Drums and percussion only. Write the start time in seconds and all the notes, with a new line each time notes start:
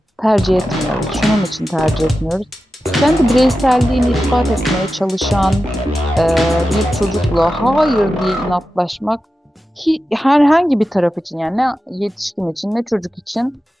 0.38 kick, closed hi-hat
0.60 closed hi-hat
0.71 snare
0.81 closed hi-hat
1.02 closed hi-hat
1.14 shaker
1.24 snare, clap, closed hi-hat
1.45 closed hi-hat, shaker
1.67 closed hi-hat
1.78 closed hi-hat
1.88 kick, open hi-hat
2.00 closed hi-hat
2.10 kick, closed hi-hat
2.31 closed hi-hat
2.52 closed hi-hat
2.74 closed hi-hat
2.86 shaker
2.95 snare, clap, closed hi-hat
3.07 shaker
3.17 closed hi-hat
3.28 snare, shaker
3.38 closed hi-hat
3.50 kick, closed hi-hat, shaker
3.60 open hi-hat
3.71 closed hi-hat
3.81 kick, closed hi-hat
4.02 closed hi-hat
4.14 snare
4.24 closed hi-hat
4.45 closed hi-hat
4.57 shaker
4.67 snare, clap, closed hi-hat
4.88 closed hi-hat, shaker
5.10 closed hi-hat
5.21 closed hi-hat
5.31 kick, open hi-hat
5.43 closed hi-hat
5.52 kick, closed hi-hat
5.74 closed hi-hat
5.95 closed hi-hat
6.17 kick, closed hi-hat
6.28 shaker
6.38 snare, clap, closed hi-hat
6.50 shaker
6.60 closed hi-hat
6.71 snare, shaker
6.81 closed hi-hat
6.93 kick, closed hi-hat, shaker
7.02 open hi-hat
7.14 closed hi-hat
7.24 kick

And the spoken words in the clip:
tercih etmiyoruz. Şunun için tercih etmiyoruz. Kendi bireyselliğini ispat etmeye çalışan e, bir çocukla hayır diye inatlaşmak ki herhangi bir taraf için yani ne yetişkin için ne çocuk için